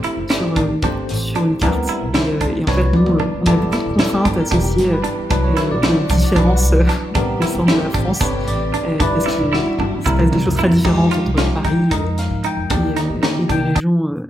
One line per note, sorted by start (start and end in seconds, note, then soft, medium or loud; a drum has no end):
0.00 0.20 A3 medium
0.00 0.21 C4 medium
0.00 0.21 G4 medium
0.00 0.53 C5 medium
0.00 closed hi-hat medium
0.04 0.24 E4 medium
0.04 muted upright bass stroke soft
0.17 0.40 G1 medium
0.30 0.73 A3 medium
0.30 0.73 C4 medium
0.30 0.50 E4 medium
0.30 0.74 G4 medium
0.30 0.74 D5 medium
0.30 snare loud
0.30 closed hi-hat medium
0.43 muted upright bass stroke soft
0.56 0.68 A1 medium
0.56 0.76 D4 medium
0.56 kick medium
0.56 closed hi-hat medium
0.82 1.09 G1 medium
0.82 1.62 A3 medium
0.82 1.61 C4 medium
0.82 1.03 D4 medium
0.82 1.62 G4 medium
0.82 1.62 C5 medium
0.82 kick medium
0.82 closed hi-hat medium
1.09 1.32 A1 medium
1.09 snare soft
1.09 closed hi-hat medium
1.35 1.55 D4 medium
1.35 closed hi-hat medium
1.49 muted upright bass stroke soft
1.61 1.85 D2 medium
1.61 2.05 G3 medium
1.61 2.06 B3 medium
1.61 2.05 C4 medium
1.61 1.82 D4 medium
1.61 2.05 E4 medium
1.61 2.11 A#4 medium
1.61 kick loud
1.61 closed hi-hat medium
1.88 2.08 E4 medium
1.88 muted upright bass stroke soft
1.88 closed hi-hat medium
2.02 2.25 C2 medium
2.14 2.58 G3 medium
2.14 2.58 C4 medium
2.14 2.58 E4 medium
2.14 2.35 E4 medium
2.14 2.58 C5 medium
2.14 snare loud
2.14 closed hi-hat medium
2.28 muted upright bass stroke soft
2.41 2.52 D2 medium
2.41 2.61 D4 medium
2.41 kick medium
2.41 closed hi-hat medium
2.67 2.94 C2 medium
2.67 3.45 G3 medium
2.67 3.47 C4 medium
2.67 2.88 D4 medium
2.67 3.45 E4 medium
2.67 3.47 B4 medium
2.67 2.93 C#5 medium
2.67 kick loud
2.67 snare medium
2.93 3.17 D2 medium
2.93 3.44 D5 medium
2.93 high tom medium
3.06 mid tom medium
3.20 3.40 D4 medium
3.20 mid tom medium
3.34 muted upright bass stroke soft
3.46 3.69 G1 medium
3.46 3.90 G3 medium
3.46 5.30 G3 medium
3.46 3.90 B3 medium
3.46 5.30 B3 medium
3.46 3.67 D4 medium
3.46 3.90 E4 medium
3.46 5.30 G4 medium
3.46 3.90 A4 medium
3.46 4.23 D5 medium
3.46 kick loud
3.46 closed hi-hat medium
3.72 3.93 E4 medium
3.72 muted upright bass stroke soft
3.72 snare soft
3.72 closed hi-hat medium
3.86 4.09 E1 medium
3.98 4.42 G3 medium
3.98 4.42 B3 medium
3.98 4.42 E4 medium
3.98 4.19 E4 medium
3.98 4.43 A4 medium
3.98 snare loud
3.98 closed hi-hat medium
4.12 muted upright bass stroke soft
4.25 4.37 G1 medium
4.25 4.45 D4 medium
4.25 kick medium
4.25 closed hi-hat medium
4.40 4.89 A#4 medium
4.51 4.79 E1 loud
4.51 5.31 G3 medium
4.51 5.31 B3 soft
4.51 4.71 D4 medium
4.51 5.30 E4 medium
4.51 5.31 G4 medium
4.51 kick loud
4.51 closed hi-hat medium
4.78 5.02 G1 medium
4.78 snare soft
4.78 closed hi-hat medium
4.93 5.30 B4 medium
5.04 5.24 D4 medium
5.04 closed hi-hat medium
5.18 muted upright bass stroke soft
5.30 5.54 C2 medium
5.30 5.74 F#3 medium
5.30 5.51 D4 medium
5.30 7.14 D4 medium
5.30 5.75 D4 medium
5.30 5.75 E4 medium
5.30 7.14 F#4 medium
5.30 5.75 B4 medium
5.30 kick loud
5.30 closed hi-hat medium
5.44 5.70 C#5 medium
5.57 5.77 E4 medium
5.57 muted upright bass stroke soft
5.57 snare soft
5.57 closed hi-hat medium
5.71 5.94 B1 medium
5.71 6.20 D5 medium
5.83 6.27 F#3 medium
5.83 6.27 D4 medium
5.83 6.03 E4 medium
5.83 6.27 E4 medium
5.83 6.28 C5 medium
5.83 snare loud
5.83 closed hi-hat medium
6.09 6.22 C2 medium
6.09 6.30 D4 medium
6.09 kick medium
6.09 closed hi-hat medium
6.24 6.99 D5 medium
6.36 6.63 B1 medium
6.36 7.15 F#3 medium
6.36 6.56 D4 medium
6.36 7.16 D4 medium
6.36 7.16 E4 medium
6.36 7.16 B4 medium
6.36 kick loud
6.36 closed hi-hat medium
6.63 6.86 C2 medium
6.63 closed hi-hat medium
6.89 7.09 D4 medium
6.89 snare soft
6.89 closed hi-hat medium
7.02 muted upright bass stroke soft
7.15 7.39 A1 medium
7.15 8.99 C3 medium
7.15 8.98 G3 medium
7.15 7.59 G3 medium
7.15 7.60 B3 medium
7.15 7.59 C4 medium
7.15 7.35 D4 medium
7.15 7.60 G4 medium
7.15 8.99 G4 medium
7.15 7.65 A#4 medium
7.15 kick loud
7.15 closed hi-hat medium
7.42 7.62 E4 medium
7.42 muted upright bass stroke soft
7.42 snare soft
7.42 closed hi-hat medium
7.55 7.78 G1 medium
7.68 8.12 A3 medium
7.68 8.12 C4 medium
7.68 7.88 E4 medium
7.68 8.12 G4 medium
7.68 8.12 C5 medium
7.68 snare loud
7.68 closed hi-hat medium
7.81 muted upright bass stroke soft
7.94 8.06 A1 medium
7.94 8.14 D4 medium
7.94 kick medium
7.94 closed hi-hat medium
8.21 8.46 G1 medium
8.21 9.00 A3 medium
8.21 9.00 C4 medium
8.21 8.41 D4 medium
8.21 9.01 G4 medium
8.21 9.01 B4 medium
8.21 8.47 C#5 medium
8.21 kick loud
8.21 closed hi-hat medium
8.46 8.70 A1 medium
8.46 8.97 D5 medium
8.46 closed hi-hat medium
8.74 8.94 D4 medium
8.74 closed hi-hat medium
8.87 muted upright bass stroke soft
8.99 9.23 G1 medium
8.99 10.04 D3 medium
8.99 10.83 G3 medium
8.99 9.44 G3 medium
8.99 9.20 D4 medium
8.99 9.44 D4 medium
8.99 10.83 E4 medium
8.99 9.45 E4 medium
8.99 9.45 B4 medium
8.99 9.76 D5 medium
8.99 kick loud
8.99 closed hi-hat medium
9.26 9.46 E4 medium
9.26 muted upright bass stroke soft
9.26 snare medium
9.39 9.62 E1 medium
9.53 9.97 G3 medium
9.53 9.97 D4 medium
9.53 9.73 E4 medium
9.53 9.97 E4 medium
9.53 9.97 F#4 medium
9.53 snare medium
9.66 muted upright bass stroke soft
9.79 9.91 G1 loud
9.79 10.00 D4 medium
9.79 high tom medium
10.06 10.29 C2 medium
10.06 10.85 C3 medium
10.06 10.85 G3 medium
10.06 10.85 A#3 medium
10.06 10.85 C4 medium
10.06 10.26 E4 medium
10.06 10.86 E4 medium
10.06 10.86 A#4 medium
10.06 kick medium
10.06 mid tom medium
10.19 mid tom medium
10.32 10.56 C2 medium
10.32 mid tom medium
10.46 floor tom medium
10.59 10.79 E4 medium
10.59 floor tom medium
10.72 muted upright bass stroke soft
10.72 floor tom medium
10.85 11.20 F2 medium
10.85 11.29 F3 medium
10.85 11.29 G#3 medium
10.85 11.05 D#4 medium
10.85 11.29 D#4 medium
10.85 11.29 G4 loud
10.85 kick medium
10.85 crash medium
11.11 11.31 F4 medium
11.11 closed hi-hat medium
11.25 11.48 C2 medium
11.37 11.81 F3 medium
11.37 11.81 G#3 medium
11.37 11.82 D#4 medium
11.37 11.58 F4 medium
11.37 11.82 G4 medium
11.37 snare loud
11.37 closed hi-hat medium
11.64 11.76 F2 medium
11.64 11.85 D#4 medium
11.64 11.91 G5 medium
11.64 kick medium
11.64 closed hi-hat medium
11.78 muted upright bass stroke soft
11.91 12.26 F2 medium
11.91 12.71 F3 medium
11.91 12.71 G#3 medium
11.91 12.11 D#4 medium
11.91 12.71 D#4 medium
11.91 12.71 A#4 medium
11.91 12.18 D#5 medium
11.91 kick medium
11.91 closed hi-hat medium
12.18 12.44 F5 medium
12.18 snare soft
12.18 closed hi-hat medium
12.31 12.42 G#2 medium
12.44 12.64 D#4 medium
12.44 12.95 G5 medium
12.44 closed hi-hat medium
12.57 12.69 F2 medium
12.70 13.05 D#2 medium
12.70 13.14 D#3 medium
12.70 13.14 A#3 medium
12.70 13.15 D4 medium
12.70 12.91 D4 medium
12.70 13.15 G4 medium
12.70 kick loud
12.70 closed hi-hat medium
12.96 13.17 D#4 medium
12.96 13.74 D#5 medium
12.96 snare soft
12.96 closed hi-hat medium
13.10 13.45 D#3 medium
13.23 13.68 D3 medium
13.23 13.67 D#3 medium
13.23 13.67 A#3 medium
13.23 13.43 D#4 medium
13.23 13.68 G4 medium
13.23 snare medium
13.23 closed hi-hat medium
13.49 13.73 C3 medium
13.49 13.70 D4 medium
13.49 13.77 G5 loud
13.49 kick medium
13.49 closed hi-hat medium
13.76 13.80 D#2 medium
13.76 13.80 D#3 medium
13.76 13.80 D4 medium
13.76 kick loud
13.76 closed hi-hat medium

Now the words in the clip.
sur une carte et, en fait nous on a beaucoup de contraintes associées aux différences au sein de la France parce qu'il se passe des choses très différentes entre Paris et des régions